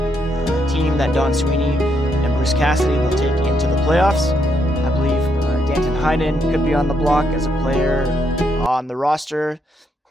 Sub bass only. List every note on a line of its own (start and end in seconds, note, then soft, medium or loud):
0.00 0.43 E1 medium
0.48 0.95 C#2 loud
0.97 2.08 C#2 medium
2.12 3.07 C#2 loud
3.12 3.58 C#2 loud
3.60 4.72 C#2 medium
4.77 5.71 C#2 medium
5.75 6.22 E1 loud
6.24 7.36 E1 medium
7.39 8.34 E1 medium
8.39 8.66 E1 loud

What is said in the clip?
uh, team that Don Sweeney and Bruce Cassidy will take into the playoffs. I believe uh, Danton Heinen could be on the block as a player on the roster